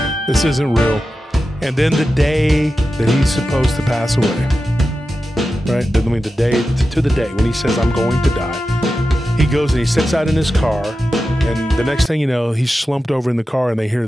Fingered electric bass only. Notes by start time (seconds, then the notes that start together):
0.34 G1
0.76 G1
1.34 G1
1.78 A#1
2.07 C2
2.36 A#1
2.78 G1
3.08 muted fingered electric bass stroke
3.22 G1
3.51 F#1
3.64 G1
4.09 A#1
4.37 C2
4.66 A#1
5.09 G1
5.37 muted fingered electric bass stroke
5.52 G1
5.82 F#1
5.95 G1
6.39 A#1
6.52 muted fingered electric bass stroke
6.67 C2
6.97 A#1
7.38 G1
7.68 muted fingered electric bass stroke
7.82 G1
8.11 F#1
8.24 G1
8.68 A#1
8.97 C2
9.26 A#1
9.40 G1
9.69 G1
9.84 A#1
9.97 D2
10.27 F1
10.42 F#1
10.55 G1
10.99 A#1
11.28 C2
11.99 A#1